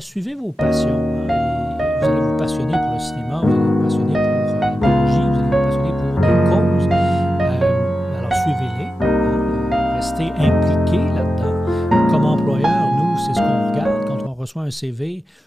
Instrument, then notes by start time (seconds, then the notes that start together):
grand piano
0.59 D#2 D#3 C#4 D#5
0.63 F#4
1.29 F5
1.79 D#5
2.02 D#3 A#3 D#4 C#5
2.73 F#5
3.42 G#2 D#3 B3
3.48 F#4
4.15 D#5
4.62 F#5
4.81 C#2 C#3 B3 F5
4.87 F4
5.52 C#5
6.17 F#2 C#3
6.23 A#3 D#5
6.28 F3
6.91 F5
7.40 D#5
7.61 C#5
8.31 F#5
9.00 C2 C3 A#3 D#5
9.05 D#4
9.72 F5
10.40 F2 C3 D#5
10.46 A3
10.51 D#4
11.19 C5
11.43 A4
11.67 F4
11.91 A#2 F3 G#3 C#4 A#5
12.64 G#5
13.36 G#3 A#3 D#4 F5
13.85 C#5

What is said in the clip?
Suivez vos passions. Hein, et vous allez vous passionner pour le cinéma, vous allez vous passionner pour euh, la biologie, vous allez vous passionner pour des causes. Euh, alors suivez-les. Hein, euh, restez impliqués là-dedans. Comme employeur, nous, c'est ce qu'on regarde quand on reçoit un CV